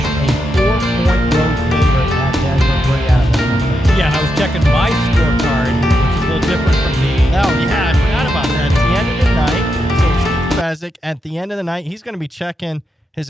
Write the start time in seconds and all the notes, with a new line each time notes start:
Already playing: D3 A4
0.03 D2 F3 A3 C5, open hi-hat
0.28 D2 F3 A3 D4, snare, open hi-hat
0.54 A#1 A#2 F3 A#3 D4 D5, kick, open hi-hat
0.79 A#1 F3 A#3 D4 C5, open hi-hat
1.05 A#1 F3 A#3 F4 A#4, kick, open hi-hat
1.31 A#1 F3 A#3 D4 A4, snare, open hi-hat
1.56 E1 F3 A#3 F4, open hi-hat
1.71 G4
1.82 F1 F3 A3 C4 F4, kick, open hi-hat
2.07 A3 C4 A4, open hi-hat
2.33 F1 A3 C4, snare, open hi-hat
2.58 A3 C4 F4 G4 C5, kick, open hi-hat
2.84 C2 C3 E3 C4 E4, open hi-hat
3.09 E3 C4 E4, kick, open hi-hat
3.22 snare
3.33 A#2 E3 C4 D4, snare, open hi-hat
3.39 A#4
3.60 C2 E3 C4 E4, open hi-hat
3.85 D2 D3 F3 A3 D4 A4, kick, open hi-hat
4.11 D2 F3 A3 C5, open hi-hat
4.37 D2 F3 A3 D4, snare, open hi-hat
4.61 A#1 A#2 F3 A#3 D4 D5, kick, open hi-hat
4.87 A#1 F3 A#3 D4 C5, open hi-hat
5.13 A#1 F3 A#3 F4 A#4, kick, open hi-hat
5.39 A#1 F3 A#3 D4, snare, open hi-hat
5.44 A4
5.65 E1 F3 A#3 F4, open hi-hat
5.83 G4
5.90 F1 F3 A3 C4, kick, open hi-hat
6.16 F3 A3, open hi-hat
6.22 A4
6.41 D2 F3 A3 C4, snare, open hi-hat
6.48 A#4
6.66 F3 A3 C4 G4, kick, open hi-hat
6.73 C5
6.92 C2 C3 E3 C4 E4, open hi-hat
7.18 E3 C4 E4, kick, open hi-hat
7.43 A#2 E3 C4 D4, snare, open hi-hat
7.49 A#4
7.68 C2 E3 C4 E4 A4, open hi-hat
7.93 D2 D3 F3 A3 D4, kick, open hi-hat
8.19 D2 F3 A3, open hi-hat
8.28 C5
8.43 C2 F3 A3 D4, snare, open hi-hat
8.50 C5
8.70 A#1 A#2 F3 A#3 D4, kick, open hi-hat
8.76 D5
8.95 A#1 F3 A#3 D4, open hi-hat
9.21 A#1 F3 A#3 F4, kick, open hi-hat
9.26 A#4
9.47 A#1 F3 A#3 D4, snare, open hi-hat
9.52 A4
9.73 E1 F3 A#3 F4, open hi-hat
9.90 G4
9.98 F1 F3 A3 C4 F4, kick, open hi-hat
10.25 A3 C4 A4, open hi-hat
10.50 D2 A3 C4, snare, open hi-hat